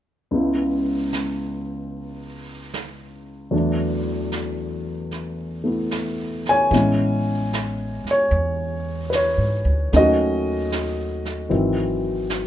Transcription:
0.31 C#2 C#3 G#3 B3, brush sweep
0.36 E4
1.13 snare, hi-hat pedal
1.93 brush sweep
2.74 snare, hi-hat pedal
3.51 E2 E3 F#3 A3 D4, brush sweep
4.32 snare, hi-hat pedal
5.11 brush sweep, snare
5.64 A3 B3 E4
5.91 snare, hi-hat pedal
6.45 G#5, snare
6.51 C#5
6.71 A1 E3 G#3 B3, brush sweep, snare
6.76 C#4
7.53 snare, hi-hat pedal
8.05 muted upright bass stroke, snare
8.11 C#5
8.31 E2, brush sweep
9.10 B4, snare, hi-hat pedal
9.15 C#5
9.38 G#2
9.65 D2
9.93 D#2 D#3 F#3 A3 C#4 D#5, brush sweep, snare
9.98 F#4
10.72 snare, hi-hat pedal
11.25 snare
11.49 G#1 D#3 E3 F#3 C4, brush sweep
12.30 snare, hi-hat pedal

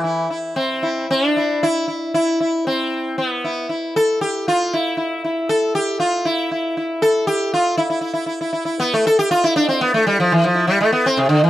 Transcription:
Already playing: E3
0.04 E4
0.30 E4
0.56 C4
0.83 E4
1.11 D4
1.37 E4
1.63 E4
1.88 E4
2.14 E4
2.40 E4
2.67 C4
3.18 B3
3.44 E4
3.69 E4
3.96 A4
4.21 G4
4.48 F4
4.73 E4
4.97 E4
5.24 E4
5.49 A4
5.75 G4
6.00 F4
6.25 E4
6.51 E4
6.77 E4
7.02 A4
7.27 G4
7.54 F4
7.77 E4
7.90 E4
8.01 E4
8.14 E4
8.26 E4
8.41 E4
8.53 E4
8.65 E4
8.80 B3
8.94 A3
9.07 A4
9.19 G4
9.31 F4
9.44 E4
9.56 D4
9.69 C4
9.81 B3
9.94 A3
10.07 G3
10.20 F3
10.32 E3
10.44 F3
10.55 E4
10.67 G3
10.80 A3
10.92 B3
11.06 C4
11.17 C3
11.29 D3
11.44 E3

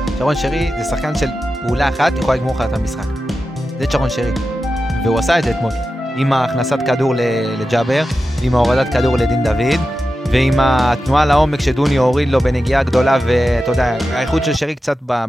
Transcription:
Already playing: A3 C4 F4 C5
0.08 F1, kick, snare, closed hi-hat
0.34 F1 G5, closed hi-hat
0.48 F1, closed hi-hat
0.61 F1 F5, kick, closed hi-hat
0.88 F1 E5, closed hi-hat
1.02 closed hi-hat
1.15 F1 F5, kick, snare, closed hi-hat
1.42 A#1 F5, closed hi-hat
1.55 closed hi-hat
1.68 C2 C3 E3 G4 C5, kick, closed hi-hat
1.82 C2
1.95 closed hi-hat
2.09 C2, closed hi-hat
2.22 C2, kick, snare, closed hi-hat
2.49 C2, closed hi-hat
2.62 C2, closed hi-hat
2.76 C2, kick, closed hi-hat
3.02 C2, closed hi-hat
3.16 closed hi-hat
3.29 C2, kick, snare, closed hi-hat
3.56 C3, open hi-hat
3.69 closed hi-hat
3.83 A1 A3 D5, kick, closed hi-hat
3.96 A1
4.10 C5, closed hi-hat
4.23 A1, closed hi-hat
4.36 A1, kick, snare, closed hi-hat
4.63 A1 G5, closed hi-hat
4.76 A1, closed hi-hat
4.90 A1, kick, closed hi-hat
5.17 A1, closed hi-hat
5.30 closed hi-hat
5.43 A1 F5, kick, snare, clap, closed hi-hat
5.70 A#1, open hi-hat
5.83 closed hi-hat
5.97 C3 G4 E5
6.77 F5
7.04 E5, reverse cymbal
8.11 D2 D3 D4 F4, kick, closed hi-hat, crash
8.25 D2
8.38 kick, closed hi-hat
8.52 D2
8.65 D2 G5, snare, closed hi-hat
8.91 D2 F5, closed hi-hat
9.05 D2
9.18 D2, kick, closed hi-hat
9.45 D2, kick, closed hi-hat
9.72 D2 D5, snare, clap, closed hi-hat
9.99 C2, closed hi-hat
10.25 D2 D5, kick, closed hi-hat
10.39 D2
10.52 kick, closed hi-hat
10.66 D2
10.79 D2, snare, closed hi-hat
11.06 D2, closed hi-hat
11.19 D2
11.33 D2, kick, closed hi-hat
11.60 D2, kick, closed hi-hat
11.86 D2, snare, clap, closed hi-hat
12.13 E2 E3 G4 A#4, closed hi-hat
12.40 kick, closed hi-hat
12.53 E2
12.67 kick, closed hi-hat
12.80 E2
12.93 E2 E5, snare, closed hi-hat
13.20 E2, closed hi-hat
13.34 E2
13.47 E2 E5, kick, closed hi-hat
13.74 E2, kick, closed hi-hat
13.87 F5
14.01 E2, snare, clap, closed hi-hat
14.27 D2 E5, closed hi-hat
14.54 E2 G5, kick, closed hi-hat

